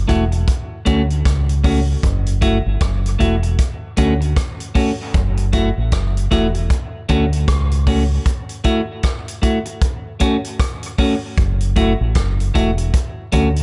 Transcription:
0.08 E1 A3 E4 F#4, kick, cross-stick, closed hi-hat
0.32 muted clean electric guitar stroke, closed hi-hat
0.48 kick, closed hi-hat
0.85 D2 A3 C#4 F#4, kick, closed hi-hat
1.10 closed hi-hat
1.25 C#2, kick, cross-stick, closed hi-hat
1.49 closed hi-hat
1.64 A3 C#4 F#4, kick, open hi-hat
2.03 F#1, kick, closed hi-hat
2.26 closed hi-hat
2.41 A3 E4 F#4, kick, closed hi-hat
2.66 G1
2.81 F#1, kick, cross-stick, closed hi-hat
3.06 closed hi-hat
3.19 E1 A3 E4 F#4, kick, closed hi-hat
3.43 muted clean electric guitar stroke, closed hi-hat
3.59 kick, closed hi-hat
3.97 D2 A3 C#4 F#4, kick, closed hi-hat
4.21 muted clean electric guitar stroke, closed hi-hat
4.36 kick, cross-stick, closed hi-hat
4.60 closed hi-hat
4.75 A3 C#4 F#4, kick, open hi-hat
5.14 F#1, kick, closed hi-hat
5.37 closed hi-hat
5.53 A3 E4 F#4, kick, closed hi-hat
5.78 A1
5.92 F#1, kick, cross-stick, closed hi-hat
6.17 closed hi-hat
6.31 E1 A3 E4 F#4, kick, cross-stick, closed hi-hat
6.55 muted clean electric guitar stroke, closed hi-hat
6.70 kick, closed hi-hat
7.09 D2 A3 C#4 F#4, kick, closed hi-hat
7.33 closed hi-hat
7.48 C#2, kick, cross-stick, closed hi-hat
7.71 closed hi-hat
7.87 A3 C#4 F#4, kick, open hi-hat
8.26 kick, closed hi-hat
8.49 closed hi-hat
8.64 A3 E4 F#4, kick, closed hi-hat
9.03 kick, cross-stick, closed hi-hat
9.28 closed hi-hat
9.42 A3 E4 F#4, kick, closed hi-hat
9.66 muted clean electric guitar stroke, closed hi-hat
9.81 kick, closed hi-hat
10.20 A3 C#4 F#4, kick, closed hi-hat
10.45 closed hi-hat
10.60 kick, cross-stick, closed hi-hat
10.83 closed hi-hat
10.98 A3 C#4 F#4, kick, open hi-hat
11.38 F#1, kick, closed hi-hat
11.61 closed hi-hat
11.76 A3 E4 F#4, kick, closed hi-hat
12.01 A1
12.15 F#1, kick, cross-stick, closed hi-hat
12.40 closed hi-hat
12.54 E1 A3 E4 F#4, kick, closed hi-hat
12.78 muted clean electric guitar stroke, closed hi-hat
12.94 kick, closed hi-hat
13.32 D2 A3 C#4 F#4, kick, closed hi-hat
13.56 closed hi-hat

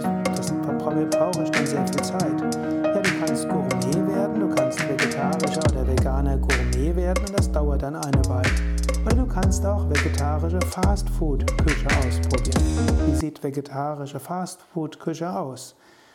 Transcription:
Already playing: D#3 A#3 D#4 D#5
0.04 F#3
0.25 F#3, cross-stick, closed hi-hat
0.36 closed hi-hat
0.47 D#3, closed hi-hat
0.69 A#3
0.90 D#4
1.12 D#5, closed hi-hat
1.33 D#3, closed hi-hat
1.55 A#3, clap
1.66 closed hi-hat
1.77 F#3
1.87 closed hi-hat
1.93 closed hi-hat
1.98 F#3, cross-stick, closed hi-hat, open hi-hat
2.04 closed hi-hat
2.20 D#3, closed hi-hat
2.42 A#3
2.52 closed hi-hat
2.63 D#4
2.84 D#5
3.06 D#3, clap, closed hi-hat
3.27 A#3, closed hi-hat
3.49 F#3
3.71 F#3, cross-stick, closed hi-hat
3.82 closed hi-hat
3.92 D#3, closed hi-hat
4.14 A#3
4.36 D#4
4.57 D#5, cross-stick, closed hi-hat
4.79 D#3, clap, closed hi-hat
5.00 A#3, clap
5.11 closed hi-hat
5.22 F#3
5.33 closed hi-hat
5.40 F#3, cross-stick, closed hi-hat
5.47 closed hi-hat
5.54 closed hi-hat
5.61 B1, kick, closed hi-hat
5.69 closed hi-hat
5.87 D#2
5.98 B1, kick, closed hi-hat
6.51 clap, closed hi-hat
6.73 closed hi-hat
7.16 cross-stick, closed hi-hat
7.27 closed hi-hat
7.38 B1, kick, closed hi-hat
8.03 closed hi-hat
8.13 F#2, kick
8.24 closed hi-hat
8.46 A#1, kick, clap
8.57 closed hi-hat
8.78 closed hi-hat
8.83 closed hi-hat
8.89 cross-stick, closed hi-hat, open hi-hat
8.94 closed hi-hat
9.10 E1, kick, closed hi-hat
9.43 E2, kick, closed hi-hat
9.97 clap, closed hi-hat
10.18 closed hi-hat
10.61 cross-stick, closed hi-hat
10.72 closed hi-hat
10.83 E1, kick, closed hi-hat
11.37 E2
11.48 E1, cross-stick, closed hi-hat
11.59 E1, kick
11.69 clap, closed hi-hat
11.91 E2, kick, clap
12.02 closed hi-hat
12.23 closed hi-hat
12.31 D#1, cross-stick, closed hi-hat
12.38 closed hi-hat
12.45 E2, closed hi-hat
12.52 D#2, kick, closed hi-hat, crash
12.56 D#3, closed hi-hat
12.59 closed hi-hat
12.77 F#2 A#3
12.88 D#2, kick, closed hi-hat
12.99 D#4

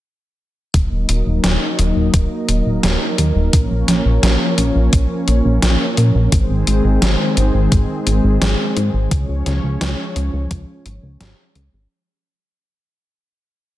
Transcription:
0.74 D#1 F#3 A#3 D#4 A#4 D#5, kick, closed hi-hat
0.91 D#1
1.09 D#1, closed hi-hat
1.26 D#1
1.44 D#1, snare, closed hi-hat
1.79 D#1, closed hi-hat
1.96 D#1
2.14 D#1, kick, closed hi-hat
2.48 D#1, closed hi-hat
2.66 D#1
2.83 D#1, snare, closed hi-hat
3.18 D#2, closed hi-hat
3.36 D#1
3.53 A#1 F3 A#3 C#4 C#5, kick, closed hi-hat
3.71 A#1
3.88 A#1, snare, closed hi-hat
4.05 A#1
4.23 A#1, snare, closed hi-hat
4.58 A#1, closed hi-hat
4.75 A#1
4.93 A#1, kick, closed hi-hat
5.28 A#1, closed hi-hat
5.45 A#1
5.62 A#1, snare, closed hi-hat
5.97 A#2, closed hi-hat
6.15 A#1
6.32 G#1 D#3 G#3 C4 G#4 C5, kick, closed hi-hat
6.50 G#1
6.67 G#1, closed hi-hat
6.84 G#1
7.02 G#1, snare, closed hi-hat
7.37 G#1, closed hi-hat
7.54 G#1
7.72 G#1, kick, closed hi-hat
8.07 G#1, closed hi-hat
8.24 G#1
8.42 G#1, snare, closed hi-hat
8.76 G#2, closed hi-hat
8.94 G#1
9.11 C#2 F3 C#4 C#5, kick, closed hi-hat
9.29 C#2
9.46 C#2, snare, closed hi-hat
9.64 C#2
9.81 C#2, snare, closed hi-hat
10.16 C#2, closed hi-hat
10.33 C#2
10.51 C#2, kick, closed hi-hat
10.86 G#1, closed hi-hat
11.03 C#2
11.21 G#1, snare, closed hi-hat
11.55 C#2, closed hi-hat
11.73 G#1

